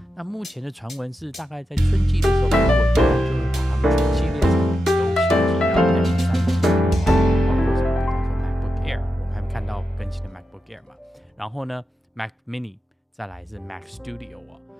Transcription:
0.45 closed hi-hat medium
0.90 closed hi-hat soft
1.34 closed hi-hat soft
1.77 2.62 F1 medium
1.77 kick soft
1.77 ride medium
2.22 2.54 G4 medium
2.22 hi-hat pedal medium
2.22 ride medium
2.51 2.65 E3 medium
2.51 2.65 G3 medium
2.51 2.64 A3 medium
2.51 2.65 C4 medium
2.51 2.66 E5 medium
2.51 ride medium
2.65 3.07 A#1 medium
2.65 2.98 D5 medium
2.95 3.09 E3 medium
2.95 3.09 A3 medium
2.95 3.09 A#3 medium
2.95 3.09 D4 medium
2.95 4.26 E4 medium
2.95 4.26 G4 medium
2.95 4.26 C5 medium
2.95 kick medium
2.95 ride medium
3.09 4.24 C2 medium
3.54 hi-hat pedal medium
3.54 ride medium
3.84 4.39 E3 medium
3.84 4.40 A3 medium
3.84 4.40 A#3 medium
3.84 4.40 D4 medium
3.98 ride medium
4.28 4.41 F#2 medium
4.42 5.70 F2 medium
4.42 4.69 E3 medium
4.42 4.69 G3 soft
4.42 4.69 A3 soft
4.42 4.70 C4 medium
4.42 kick soft
4.42 ride medium
4.86 5.14 G4 medium
4.86 hi-hat pedal medium
4.86 ride medium
5.16 5.31 E5 medium
5.16 ride soft
5.30 5.74 E3 medium
5.30 5.75 G3 soft
5.30 5.75 A3 medium
5.30 5.75 C4 medium
5.30 5.61 D5 medium
5.30 ride soft
5.61 5.74 E5 medium
5.74 7.02 F2 medium
5.74 6.02 E3 soft
5.74 6.02 G3 soft
5.74 6.02 A3 soft
5.74 6.03 C4 medium
5.74 6.60 A4 medium
5.74 6.60 C5 medium
5.74 6.60 F5 medium
5.74 mid tom soft
5.88 mid tom soft
6.04 snare medium
6.18 snare soft
6.18 hi-hat pedal medium
6.33 snare medium
6.47 snare medium
6.63 6.90 E3 medium
6.63 6.90 G3 medium
6.63 6.90 A3 medium
6.63 6.90 D4 medium
6.63 snare medium
6.63 hi-hat pedal medium
6.92 kick medium
6.92 crash medium
7.06 10.21 F1 medium
7.06 10.25 F2 medium
7.06 10.26 E3 medium
7.06 10.27 G3 medium
7.06 10.27 A3 medium
7.06 10.22 A5 medium
7.06 kick medium
7.06 crash medium
7.36 cymbal swell soft
7.50 10.65 C4 soft
7.58 10.73 E4 soft
7.67 10.82 G4 soft
7.75 10.90 C5 soft
7.85 11.00 E5 soft
7.96 11.11 G5 soft
8.07 11.22 C6 soft

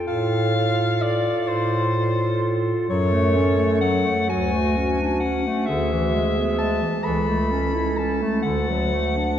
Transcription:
0.07 1.32 A2 medium
0.07 0.54 F4 medium
0.07 0.54 A4 medium
0.07 1.03 F5 loud
0.55 1.93 F4 medium
0.55 1.94 A4 medium
1.02 1.49 D5 loud
1.48 2.73 A2 medium
1.48 2.63 C5 loud
1.96 2.88 F4 medium
1.96 2.88 A4 medium
2.89 4.06 F#2 loud
2.89 3.14 F#3 medium
2.89 4.30 A4 medium
2.89 3.79 C#5 loud
3.12 3.38 A3 medium
3.36 3.59 C#4 medium
3.57 3.83 A3 medium
3.81 4.06 F#3 medium
3.81 4.28 F#5 loud
4.05 4.29 A3 medium
4.29 5.45 D2 medium
4.29 4.55 F#3 medium
4.29 5.51 F#4 medium
4.29 5.19 G#5 loud
4.53 4.78 A3 medium
4.77 5.02 C#4 medium
5.01 5.25 D4 medium
5.20 5.48 C#4 medium
5.20 5.67 F#5 loud
5.47 5.69 A3 medium
5.66 6.81 D2 loud
5.66 5.94 D3 medium
5.66 7.05 G#4 medium
5.66 6.58 E5 loud
5.93 6.17 E3 medium
6.15 6.39 G#3 medium
6.38 6.62 B3 medium
6.58 6.84 G#3 medium
6.58 7.05 A5 loud
6.82 7.05 E3 medium
7.04 8.21 C#2 medium
7.04 7.30 E3 medium
7.04 9.38 A4 medium
7.04 7.98 B5 loud
7.29 7.53 A3 medium
7.51 7.76 C#4 medium
7.74 8.00 E4 medium
7.97 8.24 C#4 medium
7.97 8.42 A5 loud
8.22 8.44 A3 medium
8.42 9.38 D2 medium
8.42 8.71 D3 medium
8.42 9.38 F#5 loud
8.70 8.95 F#3 medium
8.93 9.19 A3 medium
9.18 9.38 D4 medium

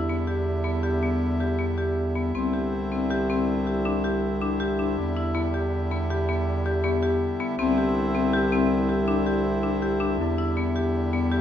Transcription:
0.00 2.31 E2 medium
0.00 2.31 D3 medium
0.00 2.32 G3 medium
0.00 7.55 E4 medium
0.09 0.25 B3 medium
0.27 0.58 G4 medium
0.64 0.80 B3 medium
0.83 0.99 G4 medium
1.03 1.34 B3 medium
1.40 1.56 G4 medium
1.59 1.75 B3 medium
1.78 2.09 G4 medium
2.16 2.31 B3 medium
2.34 4.94 C2 medium
2.34 7.55 D3 medium
2.34 2.51 C4 medium
2.34 4.96 C4 medium
2.54 2.85 G4 medium
2.92 3.07 C4 medium
3.11 3.26 G4 medium
3.30 3.61 C4 medium
3.67 3.83 G4 medium
3.85 4.01 D4 medium
4.04 4.35 G4 medium
4.41 4.57 D4 medium
4.60 4.76 G4 medium
4.79 5.10 D4 medium
4.97 7.41 E2 medium
4.97 7.56 G3 medium
5.17 5.32 E4 medium
5.35 5.51 B3 medium
5.35 5.76 E4 medium
5.54 5.85 G4 medium
5.92 6.07 B3 medium
6.10 6.26 G4 medium
6.29 6.60 B3 medium
6.66 6.81 G4 medium
6.84 7.00 B3 medium
6.84 7.25 G4 medium
7.03 7.34 G4 medium
7.40 7.56 B3 medium
7.57 10.15 C2 medium
7.57 11.41 D3 medium
7.57 10.17 C4 medium
7.57 7.74 C4 medium
7.57 11.41 E4 medium
7.78 8.09 G4 medium
8.15 8.30 C4 medium
8.33 8.49 G4 medium
8.52 8.83 C4 medium
8.89 9.04 G4 medium
9.08 9.23 D4 medium
9.26 9.57 G4 medium
9.63 9.79 D4 medium
9.82 9.98 G4 medium
10.00 10.31 D4 medium
10.19 11.41 E2 medium
10.19 11.41 G3 medium
10.19 10.61 E4 medium
10.38 10.54 E4 medium
10.57 10.72 B3 medium
10.76 11.07 G4 medium
11.13 11.29 B3 medium
11.32 11.41 G4 medium

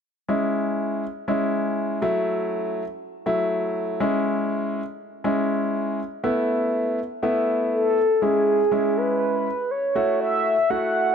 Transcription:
0.29 1.03 G#3 medium
0.29 1.03 C#4 medium
0.29 1.03 E4 medium
1.28 2.02 G#3 medium
1.28 2.02 C#4 medium
1.28 2.01 E4 medium
2.02 2.81 F#3 medium
2.02 2.82 A3 medium
2.02 2.82 E4 medium
3.26 4.00 F#3 medium
3.26 4.00 A3 medium
3.26 3.99 E4 medium
4.00 4.80 G#3 medium
4.00 4.80 C#4 medium
4.00 4.80 E4 medium
5.24 5.99 G#3 medium
5.24 5.99 C#4 medium
5.24 5.99 E4 medium
6.24 6.98 A3 medium
6.24 6.98 B3 medium
6.24 6.98 E4 medium
7.23 7.97 A3 medium
7.23 7.97 B3 medium
7.23 7.97 E4 medium
7.73 8.24 A4 medium
8.22 8.59 G#3 medium
8.22 8.59 C#4 medium
8.22 8.59 E4 medium
8.22 8.98 G#4 medium
8.71 9.46 G#3 medium
8.71 9.46 C#4 medium
8.71 9.46 E4 medium
8.97 9.72 B4 loud
9.71 10.20 C#5 loud
9.95 10.55 A3 medium
9.95 10.55 E4 medium
9.95 10.55 F#4 medium
10.21 10.71 E5 loud
10.70 11.14 A3 medium
10.70 11.14 E4 medium
10.70 11.14 F#4 medium
10.70 11.14 F#5 loud

